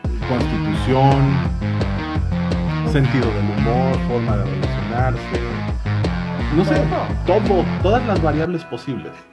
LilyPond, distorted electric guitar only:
\new Staff \with { instrumentName = "Distorted electric guitar" } { \clef bass \time 4/4 \key f \minor \tempo 4 = 170 r8 f,8 ees4 aes,8 c4 f,8 | f,8 aes,8 g,8 ees8 f,8 f,4 ees8 | r8 bes,8 aes,4 des8 f4 bes,8 | bes,8 des8 c8 aes,8 bes,8 bes,4 aes,8 |
r8 aes,8 f,4 bes,8 ees4 aes,8 | aes,8 bes,8 bes,8 f,8 aes,8 aes,4 f,8 | }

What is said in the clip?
constitución, sentido del humor, forma de relacionarse, no sé, todo, todas las variables posibles